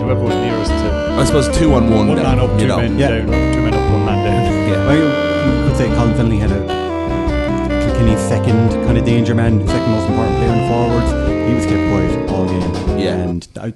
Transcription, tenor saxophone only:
0, 0, Header, 1, 2, 480
1, 0, Start_track
1, 0, Key_signature, 1, "major"
1, 0, Tempo, 400267
1, 77, Time_signature, 4, 2, 24, 8
1, 15996, End_track
2, 0, Start_track
2, 0, Title_t, "Tenor saxophone"
2, 0, Program_c, 0, 66
2, 352, Note_on_c, 0, 66, 94
2, 594, Note_on_c, 0, 64, 88
2, 612, Note_off_c, 0, 66, 0
2, 815, Note_off_c, 0, 64, 0
2, 823, Note_on_c, 0, 64, 94
2, 1072, Note_on_c, 0, 62, 89
2, 1090, Note_off_c, 0, 64, 0
2, 1316, Note_on_c, 0, 64, 93
2, 1334, Note_off_c, 0, 62, 0
2, 1559, Note_on_c, 0, 62, 95
2, 1577, Note_off_c, 0, 64, 0
2, 1799, Note_on_c, 0, 60, 95
2, 1817, Note_off_c, 0, 62, 0
2, 2257, Note_off_c, 0, 60, 0
2, 2289, Note_on_c, 0, 60, 82
2, 2517, Note_on_c, 0, 58, 73
2, 2535, Note_off_c, 0, 60, 0
2, 2744, Note_on_c, 0, 59, 83
2, 2762, Note_off_c, 0, 58, 0
2, 3210, Note_off_c, 0, 59, 0
2, 3976, Note_on_c, 0, 63, 98
2, 4394, Note_off_c, 0, 63, 0
2, 4451, Note_on_c, 0, 67, 98
2, 4921, Note_on_c, 0, 65, 101
2, 4939, Note_off_c, 0, 67, 0
2, 5395, Note_on_c, 0, 63, 97
2, 5413, Note_off_c, 0, 65, 0
2, 5642, Note_on_c, 0, 62, 103
2, 5660, Note_off_c, 0, 63, 0
2, 6836, Note_on_c, 0, 60, 81
2, 6854, Note_off_c, 0, 62, 0
2, 7055, Note_off_c, 0, 60, 0
2, 7073, Note_on_c, 0, 62, 79
2, 7501, Note_off_c, 0, 62, 0
2, 8014, Note_on_c, 0, 66, 95
2, 8260, Note_on_c, 0, 64, 92
2, 8278, Note_off_c, 0, 66, 0
2, 8487, Note_off_c, 0, 64, 0
2, 8511, Note_on_c, 0, 64, 86
2, 8747, Note_on_c, 0, 62, 92
2, 8765, Note_off_c, 0, 64, 0
2, 8976, Note_on_c, 0, 64, 93
2, 8994, Note_off_c, 0, 62, 0
2, 9205, Note_off_c, 0, 64, 0
2, 9225, Note_on_c, 0, 62, 89
2, 9462, Note_on_c, 0, 60, 91
2, 9480, Note_off_c, 0, 62, 0
2, 9928, Note_off_c, 0, 60, 0
2, 9952, Note_on_c, 0, 60, 79
2, 10157, Note_off_c, 0, 60, 0
2, 10177, Note_on_c, 0, 58, 80
2, 10418, Note_on_c, 0, 60, 75
2, 10436, Note_off_c, 0, 58, 0
2, 10886, Note_off_c, 0, 60, 0
2, 11620, Note_on_c, 0, 64, 97
2, 12102, Note_on_c, 0, 67, 96
2, 12120, Note_off_c, 0, 64, 0
2, 12581, Note_on_c, 0, 65, 93
2, 12599, Note_off_c, 0, 67, 0
2, 13066, Note_on_c, 0, 64, 93
2, 13084, Note_off_c, 0, 65, 0
2, 13318, Note_on_c, 0, 62, 83
2, 13336, Note_off_c, 0, 64, 0
2, 13544, Note_on_c, 0, 63, 93
2, 13562, Note_off_c, 0, 62, 0
2, 14970, Note_off_c, 0, 63, 0
2, 15996, End_track
0, 0, End_of_file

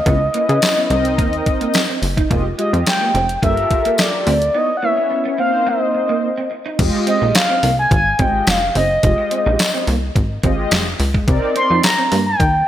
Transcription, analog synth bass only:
0, 0, Header, 1, 2, 480
1, 0, Start_track
1, 0, Tempo, 560748
1, 53, Time_signature, 4, 2, 24, 8
1, 10852, End_track
2, 0, Start_track
2, 0, Title_t, "Analog synth bass"
2, 0, Program_c, 0, 38
2, 53, Note_on_c, 0, 37, 109
2, 252, Note_off_c, 0, 37, 0
2, 420, Note_on_c, 0, 49, 99
2, 514, Note_off_c, 0, 49, 0
2, 773, Note_on_c, 0, 36, 93
2, 1014, Note_on_c, 0, 39, 99
2, 1027, Note_off_c, 0, 36, 0
2, 1212, Note_off_c, 0, 39, 0
2, 1732, Note_on_c, 0, 30, 91
2, 1931, Note_off_c, 0, 30, 0
2, 1975, Note_on_c, 0, 29, 105
2, 2173, Note_off_c, 0, 29, 0
2, 2339, Note_on_c, 0, 41, 93
2, 2433, Note_off_c, 0, 41, 0
2, 2693, Note_on_c, 0, 29, 93
2, 2892, Note_off_c, 0, 29, 0
2, 2934, Note_on_c, 0, 31, 97
2, 3132, Note_off_c, 0, 31, 0
2, 3654, Note_on_c, 0, 38, 93
2, 3853, Note_off_c, 0, 38, 0
2, 5813, Note_on_c, 0, 29, 107
2, 5918, Note_off_c, 0, 29, 0
2, 6181, Note_on_c, 0, 34, 90
2, 6274, Note_off_c, 0, 34, 0
2, 6534, Note_on_c, 0, 36, 86
2, 6732, Note_off_c, 0, 36, 0
2, 6773, Note_on_c, 0, 32, 101
2, 6972, Note_off_c, 0, 32, 0
2, 7012, Note_on_c, 0, 32, 96
2, 7211, Note_off_c, 0, 32, 0
2, 7255, Note_on_c, 0, 29, 95
2, 7453, Note_off_c, 0, 29, 0
2, 7495, Note_on_c, 0, 30, 96
2, 7693, Note_off_c, 0, 30, 0
2, 7733, Note_on_c, 0, 29, 105
2, 7838, Note_off_c, 0, 29, 0
2, 8102, Note_on_c, 0, 34, 92
2, 8194, Note_off_c, 0, 34, 0
2, 8454, Note_on_c, 0, 36, 97
2, 8652, Note_off_c, 0, 36, 0
2, 8694, Note_on_c, 0, 32, 96
2, 8892, Note_off_c, 0, 32, 0
2, 8933, Note_on_c, 0, 32, 93
2, 9132, Note_off_c, 0, 32, 0
2, 9175, Note_on_c, 0, 29, 95
2, 9373, Note_off_c, 0, 29, 0
2, 9414, Note_on_c, 0, 37, 99
2, 9612, Note_off_c, 0, 37, 0
2, 9654, Note_on_c, 0, 36, 104
2, 9759, Note_off_c, 0, 36, 0
2, 10020, Note_on_c, 0, 41, 90
2, 10113, Note_off_c, 0, 41, 0
2, 10375, Note_on_c, 0, 43, 93
2, 10573, Note_off_c, 0, 43, 0
2, 10613, Note_on_c, 0, 39, 92
2, 10812, Note_off_c, 0, 39, 0
2, 10852, End_track
0, 0, End_of_file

